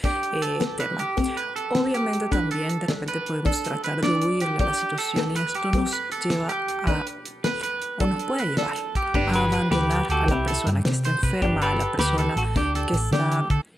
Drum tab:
CC |------------|------------|------------|------------|
HH |xxxxxxxxxxxx|xxxxxxxxxxxx|xxxxxxxxxxxx|xxxxxxxxxxxx|
SD |---o-----o--|---o-----o--|---o-----o--|---o-----o--|
BD |o-----o-----|o-----o-----|o-----o-----|o-----o----o|

CC |x-----------|------------|
HH |-xxxxxxxxxxx|xxxxxxxxxxxx|
SD |---o-----o--|---o---o-o--|
BD |o-----o----o|o-----o----o|